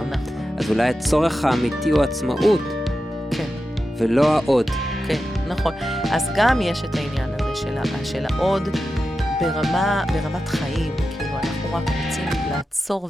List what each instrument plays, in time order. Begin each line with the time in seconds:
Already playing: fingered electric bass D2, steel-string acoustic guitar D3 D4 F#4
0.14 steel-string acoustic guitar D4, kick
0.39 steel-string acoustic guitar F#3
0.60 steel-string acoustic guitar D4, snare
0.85 steel-string acoustic guitar F#4
1.05 fingered electric bass D2, steel-string acoustic guitar D3 A#4, kick
1.30 steel-string acoustic guitar D4
1.51 steel-string acoustic guitar G3, mandolin A#4, snare
1.72 mandolin D5
1.77 steel-string acoustic guitar D4
1.93 mandolin D5, kick
1.99 steel-string acoustic guitar A#4
2.20 steel-string acoustic guitar G3
2.37 mandolin C5, snare
2.44 steel-string acoustic guitar D4
2.59 mandolin D5
2.65 steel-string acoustic guitar A#4
2.87 fingered electric bass A#1, steel-string acoustic guitar A#2 A#4, kick
3.11 steel-string acoustic guitar D4
3.32 steel-string acoustic guitar A#3, snare
3.57 steel-string acoustic guitar D4
3.77 steel-string acoustic guitar F4, kick
4.01 steel-string acoustic guitar A#3
4.22 steel-string acoustic guitar G#2, snare
4.47 steel-string acoustic guitar A#2
4.67 fingered electric bass C2, steel-string acoustic guitar C3, mandolin C5, kick, crash
4.92 steel-string acoustic guitar G3
5.13 steel-string acoustic guitar D4, snare
5.35 steel-string acoustic guitar G4, kick
5.58 steel-string acoustic guitar G4, mandolin G5, kick
5.81 fingered electric bass C2, steel-string acoustic guitar G4, mandolin F5
6.03 fingered electric bass A#1, steel-string acoustic guitar D4, mandolin G5, snare
6.27 steel-string acoustic guitar G4, mandolin F5
6.48 fingered electric bass G#1, steel-string acoustic guitar G#2 D#3 C4 D#4 G#4, mandolin D#5, kick
6.94 steel-string acoustic guitar C4, snare
7.17 steel-string acoustic guitar D#4, kick
7.39 steel-string acoustic guitar G#4, mandolin D#5, kick
7.61 fingered electric bass G#1, steel-string acoustic guitar D#4
7.84 fingered electric bass D2, steel-string acoustic guitar C4, snare
8.07 steel-string acoustic guitar D#4
8.29 fingered electric bass D#2, twelve-string acoustic guitar D#3 D#4 G4 A#4, mandolin D#5, kick
8.51 twelve-string acoustic guitar D#4 G4 A#4
8.73 twelve-string acoustic guitar D#3 D#4 G4 A#4, snare
8.96 twelve-string acoustic guitar D#4 G4 A#4, kick
9.18 twelve-string acoustic guitar D#3 D#4 G4 A#4, mandolin G5, kick
9.41 fingered electric bass D#2, twelve-string acoustic guitar D#4 G4 A#4, mandolin F5
9.63 fingered electric bass A#1, twelve-string acoustic guitar D#3 D#4 G4 A#4, mandolin G5, snare
9.85 twelve-string acoustic guitar D#4 G4 A#4
10.08 fingered electric bass G#1, twelve-string acoustic guitar G#3 C4 D#4 A#4, mandolin G#5, kick
10.31 twelve-string acoustic guitar C4 D#4 A#4
10.53 twelve-string acoustic guitar G#3 C4 D#4 A#4, snare
10.76 twelve-string acoustic guitar C4 D#4 A#4, kick
10.98 twelve-string acoustic guitar G#3 C4 D#4 A#4, kick
11.20 fingered electric bass G#1, twelve-string acoustic guitar C4 D#4 A#4, mandolin G#5
11.43 twelve-string acoustic guitar G#3 C4 D#4 A#4, mandolin A#5, snare
11.65 twelve-string acoustic guitar C4 D#4 A#4
11.87 fingered electric bass D#2, tonewheel organ C3 G3 A#3 D#4, twelve-string acoustic guitar D#3 G3 A#3 C4 G4, mandolin A#5, kick, crash
12.11 twelve-string acoustic guitar A#3 C4 G4
12.27 mandolin G5 G#5
12.32 twelve-string acoustic guitar G3 A#3 C4 G4, kick, snare, clap
12.53 twelve-string acoustic guitar C4 G4, mandolin F5
12.58 twelve-string acoustic guitar A#3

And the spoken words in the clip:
נכון, אז אולי הצורך האמיתי הוא עצמאות, כן. ולא העוד. כן, נכון. אז גם יש את העניין הזה של, של העוד ברמה, ברמת חיים. כאילו, אנחנו רק רוצים לעצור